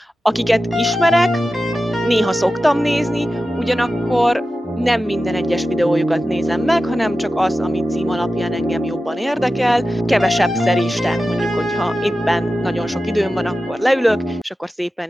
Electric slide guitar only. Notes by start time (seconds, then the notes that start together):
0.73 F5
0.94 G5
1.16 F5
1.34 D5
1.54 C5
1.75 D5
1.93 A#4
10.20 F5
10.40 G5
10.60 F5
10.79 D5
10.99 C5
11.20 D5
11.39 G#4